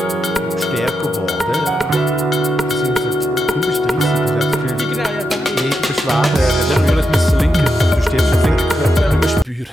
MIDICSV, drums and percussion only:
0, 0, Header, 1, 2, 480
1, 0, Start_track
1, 0, Tempo, 521739
1, 88, Time_signature, 4, 2, 24, 8
1, 8667, End_track
2, 0, Start_track
2, 0, Title_t, "Drums"
2, 90, Note_on_c, 9, 82, 58
2, 182, Note_off_c, 9, 82, 0
2, 217, Note_on_c, 9, 67, 61
2, 224, Note_on_c, 9, 82, 52
2, 309, Note_off_c, 9, 67, 0
2, 316, Note_off_c, 9, 82, 0
2, 329, Note_on_c, 9, 82, 74
2, 332, Note_on_c, 9, 37, 93
2, 421, Note_off_c, 9, 82, 0
2, 424, Note_off_c, 9, 37, 0
2, 467, Note_on_c, 9, 82, 51
2, 559, Note_off_c, 9, 82, 0
2, 564, Note_on_c, 9, 82, 71
2, 573, Note_on_c, 9, 67, 64
2, 656, Note_off_c, 9, 82, 0
2, 665, Note_off_c, 9, 67, 0
2, 703, Note_on_c, 9, 82, 42
2, 795, Note_off_c, 9, 82, 0
2, 807, Note_on_c, 9, 37, 88
2, 808, Note_on_c, 9, 67, 65
2, 808, Note_on_c, 9, 82, 80
2, 899, Note_off_c, 9, 37, 0
2, 900, Note_off_c, 9, 67, 0
2, 900, Note_off_c, 9, 82, 0
2, 950, Note_on_c, 9, 82, 47
2, 1042, Note_off_c, 9, 82, 0
2, 1046, Note_on_c, 9, 82, 71
2, 1138, Note_off_c, 9, 82, 0
2, 1181, Note_on_c, 9, 67, 67
2, 1184, Note_on_c, 9, 82, 45
2, 1273, Note_off_c, 9, 67, 0
2, 1276, Note_off_c, 9, 82, 0
2, 1291, Note_on_c, 9, 37, 92
2, 1292, Note_on_c, 9, 82, 80
2, 1383, Note_off_c, 9, 37, 0
2, 1384, Note_off_c, 9, 82, 0
2, 1415, Note_on_c, 9, 82, 49
2, 1417, Note_on_c, 9, 67, 68
2, 1507, Note_off_c, 9, 82, 0
2, 1509, Note_off_c, 9, 67, 0
2, 1529, Note_on_c, 9, 82, 80
2, 1621, Note_off_c, 9, 82, 0
2, 1661, Note_on_c, 9, 37, 91
2, 1664, Note_on_c, 9, 82, 52
2, 1753, Note_off_c, 9, 37, 0
2, 1756, Note_off_c, 9, 82, 0
2, 1771, Note_on_c, 9, 67, 69
2, 1773, Note_on_c, 9, 82, 85
2, 1863, Note_off_c, 9, 67, 0
2, 1865, Note_off_c, 9, 82, 0
2, 1907, Note_on_c, 9, 82, 47
2, 1999, Note_off_c, 9, 82, 0
2, 2010, Note_on_c, 9, 82, 60
2, 2102, Note_off_c, 9, 82, 0
2, 2135, Note_on_c, 9, 67, 66
2, 2145, Note_on_c, 9, 82, 56
2, 2227, Note_off_c, 9, 67, 0
2, 2237, Note_off_c, 9, 82, 0
2, 2250, Note_on_c, 9, 82, 74
2, 2342, Note_off_c, 9, 82, 0
2, 2383, Note_on_c, 9, 37, 85
2, 2388, Note_on_c, 9, 82, 54
2, 2475, Note_off_c, 9, 37, 0
2, 2480, Note_off_c, 9, 82, 0
2, 2483, Note_on_c, 9, 82, 71
2, 2490, Note_on_c, 9, 67, 61
2, 2575, Note_off_c, 9, 82, 0
2, 2582, Note_off_c, 9, 67, 0
2, 2620, Note_on_c, 9, 82, 44
2, 2712, Note_off_c, 9, 82, 0
2, 2725, Note_on_c, 9, 37, 91
2, 2725, Note_on_c, 9, 67, 66
2, 2727, Note_on_c, 9, 82, 76
2, 2817, Note_off_c, 9, 37, 0
2, 2817, Note_off_c, 9, 67, 0
2, 2819, Note_off_c, 9, 82, 0
2, 2868, Note_on_c, 9, 82, 48
2, 2960, Note_off_c, 9, 82, 0
2, 2965, Note_on_c, 9, 82, 66
2, 3057, Note_off_c, 9, 82, 0
2, 3101, Note_on_c, 9, 67, 68
2, 3102, Note_on_c, 9, 82, 46
2, 3193, Note_off_c, 9, 67, 0
2, 3194, Note_off_c, 9, 82, 0
2, 3208, Note_on_c, 9, 37, 91
2, 3209, Note_on_c, 9, 82, 82
2, 3300, Note_off_c, 9, 37, 0
2, 3301, Note_off_c, 9, 82, 0
2, 3333, Note_on_c, 9, 82, 50
2, 3337, Note_on_c, 9, 67, 68
2, 3425, Note_off_c, 9, 82, 0
2, 3429, Note_off_c, 9, 67, 0
2, 3449, Note_on_c, 9, 82, 81
2, 3541, Note_off_c, 9, 82, 0
2, 3580, Note_on_c, 9, 37, 91
2, 3583, Note_on_c, 9, 82, 51
2, 3672, Note_off_c, 9, 37, 0
2, 3675, Note_off_c, 9, 82, 0
2, 3690, Note_on_c, 9, 67, 75
2, 3691, Note_on_c, 9, 82, 84
2, 3782, Note_off_c, 9, 67, 0
2, 3783, Note_off_c, 9, 82, 0
2, 3825, Note_on_c, 9, 82, 45
2, 3917, Note_off_c, 9, 82, 0
2, 3929, Note_on_c, 9, 82, 60
2, 4021, Note_off_c, 9, 82, 0
2, 4057, Note_on_c, 9, 67, 64
2, 4064, Note_on_c, 9, 82, 54
2, 4149, Note_off_c, 9, 67, 0
2, 4156, Note_off_c, 9, 82, 0
2, 4167, Note_on_c, 9, 82, 76
2, 4170, Note_on_c, 9, 37, 91
2, 4259, Note_off_c, 9, 82, 0
2, 4262, Note_off_c, 9, 37, 0
2, 4307, Note_on_c, 9, 82, 52
2, 4399, Note_off_c, 9, 82, 0
2, 4403, Note_on_c, 9, 82, 71
2, 4412, Note_on_c, 9, 67, 62
2, 4495, Note_off_c, 9, 82, 0
2, 4504, Note_off_c, 9, 67, 0
2, 4543, Note_on_c, 9, 82, 45
2, 4635, Note_off_c, 9, 82, 0
2, 4645, Note_on_c, 9, 37, 93
2, 4646, Note_on_c, 9, 67, 68
2, 4647, Note_on_c, 9, 82, 79
2, 4737, Note_off_c, 9, 37, 0
2, 4738, Note_off_c, 9, 67, 0
2, 4739, Note_off_c, 9, 82, 0
2, 4786, Note_on_c, 9, 82, 48
2, 4878, Note_off_c, 9, 82, 0
2, 4884, Note_on_c, 9, 82, 69
2, 4888, Note_on_c, 9, 38, 55
2, 4976, Note_off_c, 9, 82, 0
2, 4980, Note_off_c, 9, 38, 0
2, 5021, Note_on_c, 9, 67, 69
2, 5022, Note_on_c, 9, 38, 51
2, 5023, Note_on_c, 9, 82, 45
2, 5113, Note_off_c, 9, 67, 0
2, 5114, Note_off_c, 9, 38, 0
2, 5115, Note_off_c, 9, 82, 0
2, 5128, Note_on_c, 9, 38, 65
2, 5129, Note_on_c, 9, 82, 76
2, 5220, Note_off_c, 9, 38, 0
2, 5221, Note_off_c, 9, 82, 0
2, 5254, Note_on_c, 9, 82, 52
2, 5257, Note_on_c, 9, 67, 66
2, 5261, Note_on_c, 9, 38, 58
2, 5346, Note_off_c, 9, 82, 0
2, 5349, Note_off_c, 9, 67, 0
2, 5353, Note_off_c, 9, 38, 0
2, 5367, Note_on_c, 9, 38, 74
2, 5367, Note_on_c, 9, 82, 84
2, 5459, Note_off_c, 9, 38, 0
2, 5459, Note_off_c, 9, 82, 0
2, 5500, Note_on_c, 9, 38, 70
2, 5502, Note_on_c, 9, 82, 54
2, 5592, Note_off_c, 9, 38, 0
2, 5594, Note_off_c, 9, 82, 0
2, 5606, Note_on_c, 9, 38, 90
2, 5610, Note_on_c, 9, 82, 84
2, 5612, Note_on_c, 9, 67, 68
2, 5698, Note_off_c, 9, 38, 0
2, 5702, Note_off_c, 9, 82, 0
2, 5704, Note_off_c, 9, 67, 0
2, 5739, Note_on_c, 9, 38, 80
2, 5744, Note_on_c, 9, 82, 48
2, 5831, Note_off_c, 9, 38, 0
2, 5836, Note_off_c, 9, 82, 0
2, 5847, Note_on_c, 9, 36, 116
2, 5847, Note_on_c, 9, 49, 101
2, 5847, Note_on_c, 9, 82, 69
2, 5939, Note_off_c, 9, 36, 0
2, 5939, Note_off_c, 9, 49, 0
2, 5939, Note_off_c, 9, 82, 0
2, 5977, Note_on_c, 9, 67, 69
2, 5983, Note_on_c, 9, 82, 60
2, 6069, Note_off_c, 9, 67, 0
2, 6075, Note_off_c, 9, 82, 0
2, 6086, Note_on_c, 9, 46, 48
2, 6086, Note_on_c, 9, 82, 82
2, 6178, Note_off_c, 9, 46, 0
2, 6178, Note_off_c, 9, 82, 0
2, 6221, Note_on_c, 9, 37, 94
2, 6226, Note_on_c, 9, 82, 58
2, 6313, Note_off_c, 9, 37, 0
2, 6318, Note_off_c, 9, 82, 0
2, 6323, Note_on_c, 9, 82, 72
2, 6330, Note_on_c, 9, 36, 108
2, 6333, Note_on_c, 9, 67, 68
2, 6333, Note_on_c, 9, 77, 68
2, 6415, Note_off_c, 9, 82, 0
2, 6422, Note_off_c, 9, 36, 0
2, 6425, Note_off_c, 9, 67, 0
2, 6425, Note_off_c, 9, 77, 0
2, 6460, Note_on_c, 9, 82, 48
2, 6552, Note_off_c, 9, 82, 0
2, 6565, Note_on_c, 9, 37, 102
2, 6566, Note_on_c, 9, 46, 51
2, 6566, Note_on_c, 9, 82, 86
2, 6567, Note_on_c, 9, 67, 70
2, 6657, Note_off_c, 9, 37, 0
2, 6658, Note_off_c, 9, 46, 0
2, 6658, Note_off_c, 9, 82, 0
2, 6659, Note_off_c, 9, 67, 0
2, 6699, Note_on_c, 9, 36, 114
2, 6706, Note_on_c, 9, 82, 50
2, 6791, Note_off_c, 9, 36, 0
2, 6798, Note_off_c, 9, 82, 0
2, 6804, Note_on_c, 9, 82, 74
2, 6806, Note_on_c, 9, 36, 118
2, 6896, Note_off_c, 9, 82, 0
2, 6898, Note_off_c, 9, 36, 0
2, 6940, Note_on_c, 9, 45, 97
2, 6941, Note_on_c, 9, 82, 50
2, 6942, Note_on_c, 9, 67, 74
2, 7032, Note_off_c, 9, 45, 0
2, 7033, Note_off_c, 9, 82, 0
2, 7034, Note_off_c, 9, 67, 0
2, 7050, Note_on_c, 9, 37, 96
2, 7051, Note_on_c, 9, 46, 50
2, 7051, Note_on_c, 9, 82, 87
2, 7142, Note_off_c, 9, 37, 0
2, 7143, Note_off_c, 9, 46, 0
2, 7143, Note_off_c, 9, 82, 0
2, 7174, Note_on_c, 9, 82, 53
2, 7179, Note_on_c, 9, 67, 75
2, 7266, Note_off_c, 9, 82, 0
2, 7271, Note_off_c, 9, 67, 0
2, 7287, Note_on_c, 9, 77, 85
2, 7288, Note_on_c, 9, 82, 88
2, 7289, Note_on_c, 9, 36, 91
2, 7379, Note_off_c, 9, 77, 0
2, 7380, Note_off_c, 9, 82, 0
2, 7381, Note_off_c, 9, 36, 0
2, 7420, Note_on_c, 9, 37, 99
2, 7423, Note_on_c, 9, 82, 55
2, 7512, Note_off_c, 9, 37, 0
2, 7515, Note_off_c, 9, 82, 0
2, 7531, Note_on_c, 9, 46, 53
2, 7531, Note_on_c, 9, 82, 90
2, 7532, Note_on_c, 9, 67, 78
2, 7623, Note_off_c, 9, 46, 0
2, 7623, Note_off_c, 9, 82, 0
2, 7624, Note_off_c, 9, 67, 0
2, 7665, Note_on_c, 9, 82, 54
2, 7757, Note_off_c, 9, 82, 0
2, 7767, Note_on_c, 9, 36, 119
2, 7768, Note_on_c, 9, 82, 65
2, 7859, Note_off_c, 9, 36, 0
2, 7860, Note_off_c, 9, 82, 0
2, 7897, Note_on_c, 9, 67, 69
2, 7904, Note_on_c, 9, 82, 60
2, 7989, Note_off_c, 9, 67, 0
2, 7996, Note_off_c, 9, 82, 0
2, 8007, Note_on_c, 9, 46, 47
2, 8007, Note_on_c, 9, 82, 79
2, 8010, Note_on_c, 9, 37, 101
2, 8099, Note_off_c, 9, 46, 0
2, 8099, Note_off_c, 9, 82, 0
2, 8102, Note_off_c, 9, 37, 0
2, 8146, Note_on_c, 9, 82, 58
2, 8238, Note_off_c, 9, 82, 0
2, 8242, Note_on_c, 9, 82, 75
2, 8249, Note_on_c, 9, 36, 109
2, 8252, Note_on_c, 9, 67, 69
2, 8252, Note_on_c, 9, 77, 70
2, 8334, Note_off_c, 9, 82, 0
2, 8341, Note_off_c, 9, 36, 0
2, 8344, Note_off_c, 9, 67, 0
2, 8344, Note_off_c, 9, 77, 0
2, 8381, Note_on_c, 9, 82, 47
2, 8473, Note_off_c, 9, 82, 0
2, 8486, Note_on_c, 9, 37, 100
2, 8486, Note_on_c, 9, 67, 75
2, 8488, Note_on_c, 9, 46, 52
2, 8488, Note_on_c, 9, 82, 85
2, 8578, Note_off_c, 9, 37, 0
2, 8578, Note_off_c, 9, 67, 0
2, 8580, Note_off_c, 9, 46, 0
2, 8580, Note_off_c, 9, 82, 0
2, 8619, Note_on_c, 9, 36, 107
2, 8627, Note_on_c, 9, 82, 51
2, 8667, Note_off_c, 9, 36, 0
2, 8667, Note_off_c, 9, 82, 0
2, 8667, End_track
0, 0, End_of_file